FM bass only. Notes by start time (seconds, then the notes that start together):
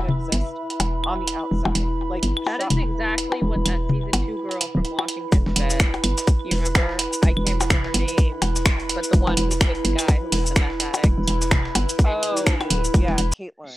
Already playing: E1
0.32 G1
0.80 E1
1.51 E1
1.65 E1
1.75 E1
2.23 G1
2.70 E1
3.42 E1
3.56 E1
3.66 E1
4.13 G1
4.75 D1
5.32 E1
5.46 E1
5.56 E1
6.04 G1
6.51 E1
7.23 E1
7.37 E1
7.47 E1
7.94 G1
8.42 E1
9.13 E1
9.27 E1
9.37 E1
9.85 G1
10.32 E1
11.04 E1
11.18 E1
11.28 E1
11.75 G1
12.70 D1
12.94 E1
13.08 E1
13.18 E1